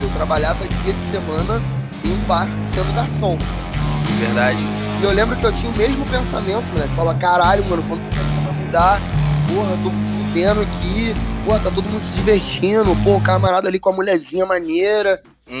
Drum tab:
CC |x---x---x---x---|x---x---x---x---|x---x---x---x---|x---x---x---x---|
SD |--------o--o----|--------o-------|--------o-------|--------o-------|
BD |o-o-o---o---o---|o---o-o-------o-|o-o-o---o---o---|o---o-o-------o-|

CC |x---x---x---x---|
SD |--------o-------|
BD |o-o-o---o---o---|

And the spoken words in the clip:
eu trabalhava dia de semana em um bar sendo garçom. E, Verdade. E eu lembro que eu tinha o mesmo pensamento, moleque. Fala, caralho, mano, quando que minha vida vai mudar? porra, tô me fudendo aqui. Porra, tá todo mundo se divertindo. Pô, o camarada ali com a mulherzinha maneira, Uhum.